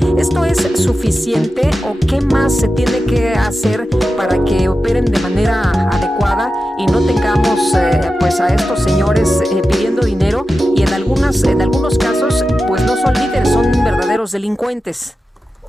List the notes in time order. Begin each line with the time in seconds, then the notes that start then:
0.01 D#2 C#4 F4 F#4 A#4, kick, closed hi-hat
0.31 D#2, closed hi-hat
0.49 kick, closed hi-hat
0.58 F#2, snare, clap, closed hi-hat
0.78 F#2
0.87 kick, closed hi-hat
1.06 D#2, kick, closed hi-hat
1.16 D#3, closed hi-hat
1.34 D#3, snare
1.44 closed hi-hat
1.63 D#2, kick, closed hi-hat
1.73 snare, clap, closed hi-hat
2.02 D#2, kick, closed hi-hat
2.21 G1, closed hi-hat
2.30 G#1 B3 D#4 F#4 A#4, kick, closed hi-hat
2.59 G#1, kick, closed hi-hat
2.78 kick, closed hi-hat
2.87 A#1, snare, clap, closed hi-hat
3.07 A#1
3.16 kick, closed hi-hat
3.35 G#1, kick, closed hi-hat
3.45 G#2, closed hi-hat
3.63 G#2, snare
3.73 closed hi-hat
3.92 A#1 F#4 B4, kick, closed hi-hat
4.02 A#4 D#5, snare, clap, closed hi-hat
4.21 C#5 F#5
4.30 F#1 C#4 F4 G#4 A#4, closed hi-hat
4.50 F1, closed hi-hat
4.59 F#1, kick, closed hi-hat
4.88 F#1, closed hi-hat
5.07 kick, closed hi-hat
5.16 G#1, snare, clap, closed hi-hat
5.35 G#1
5.45 F5, kick, closed hi-hat
5.64 F#1, kick, closed hi-hat
5.74 F#2 G#5, closed hi-hat
5.92 F#1, snare
6.02 F#5, closed hi-hat
6.21 F#1, kick, closed hi-hat
6.31 A#5
6.87 D#2 C#4 F4 F#4 A#4, kick, closed hi-hat, crash, tambourine
7.17 G#5, kick, closed hi-hat, tambourine
7.35 C#2, kick, closed hi-hat
7.45 snare, clap, closed hi-hat, tambourine
7.73 D#2 F#5, kick, closed hi-hat, tambourine
7.92 D#2, kick, closed hi-hat
8.02 D#2 F5, closed hi-hat
8.21 D#2, snare
8.30 closed hi-hat, tambourine
8.49 C#2, kick, closed hi-hat
8.59 D#5, snare, clap, closed hi-hat, tambourine
8.78 A#1
8.88 C#2, open hi-hat, tambourine
9.07 D2, closed hi-hat
9.16 D#2 C#4 F4 F#4 A#4 C#5, kick, closed hi-hat, tambourine
9.45 closed hi-hat, tambourine
9.64 C#2, kick, closed hi-hat
9.73 snare, clap, closed hi-hat, tambourine
10.02 D#2, kick, closed hi-hat, tambourine
10.20 D#2, kick, closed hi-hat
10.31 D#2, closed hi-hat
10.49 D#2, snare
10.59 C#4 F4 F#4 A#4, closed hi-hat, tambourine
10.77 C#2, kick, closed hi-hat
10.87 snare, clap, closed hi-hat, tambourine
11.07 A#1
11.16 F#1, kick, open hi-hat, tambourine
11.35 G1, closed hi-hat
11.44 G#1 B3 D#4 F#4 A#4, kick, closed hi-hat, tambourine
11.73 kick, closed hi-hat, tambourine
11.92 F#1, kick, closed hi-hat
12.01 D#5, snare, clap, closed hi-hat, tambourine
12.30 A#1, kick, closed hi-hat, tambourine
12.49 A#1, kick, closed hi-hat
12.59 F#5, closed hi-hat
12.78 A#1, snare
12.87 closed hi-hat, tambourine
13.06 G#1, kick, closed hi-hat
13.16 snare, clap, closed hi-hat, tambourine
13.35 F#1
13.44 F#1 C#4 F4 G#4 A4 G#5, open hi-hat, tambourine
13.53 A#4
13.64 F1, closed hi-hat
13.73 F#1, kick, closed hi-hat, tambourine
14.02 closed hi-hat, tambourine